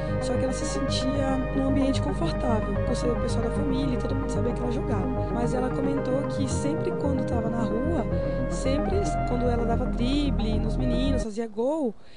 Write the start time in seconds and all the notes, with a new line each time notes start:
Already playing: G#1 C3 D#3 G#3 D#4 D#5
0.08 G#2 C5
0.21 C4
0.35 G#2
0.48 G3
0.61 D#3 C#5
0.75 G#3
0.88 G#2 D#5
1.01 C4
1.15 G#2
1.28 G3
1.41 D#3
1.55 G#3
1.68 G#2
1.81 C4
1.95 G#2
2.08 G3
2.22 D#3 D#5
2.35 G#3
2.48 G#2
2.62 C4
2.76 G#2 C#5
2.89 G3
3.02 D#3
3.16 G#3 C5
3.29 G#2 A#4
3.43 C4
3.56 G#2
3.69 G3
3.83 D#3
3.96 G#3
4.09 G#2
4.23 C4
4.36 G#2 G#4
4.50 G3
4.63 D#3
4.77 G#3
4.90 G#2
5.04 C4
5.17 G#2
5.30 G3
5.43 D#3 A#4
5.57 G#3
5.71 D#3
5.84 G3
5.97 G#3 C5
6.11 D#3
6.24 C4
6.37 G#2
6.50 F1 F2 F3 A#4
6.64 D#3
6.78 C3
6.91 F3
7.04 F2 C5
7.18 G#3
7.31 F2
7.45 D#3
7.57 C3 C5
7.71 F3
7.84 F2
7.98 G#3
8.11 F2 C#5
8.25 D#3
8.38 C3
8.51 F3
8.65 F2 D#5
8.78 G#3
8.85 G5
8.92 F2 F5
9.05 D#3
9.18 C3
9.32 F3
9.45 F2
9.59 G#3
9.72 F2
9.85 D#3
9.99 C3
10.12 F3
10.26 F2
10.39 G#3
10.52 F2
10.66 D#3
10.79 C3 D#5
10.93 F3
11.06 F2
11.20 G#3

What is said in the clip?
só que ela se sentia num ambiente confortável, por ser o pessoal da família e todo mundo saber que ela jogava. Mas ela comentou que sempre quando estava na rua, sempre quando ela dava drible nos meninos, fazia gol,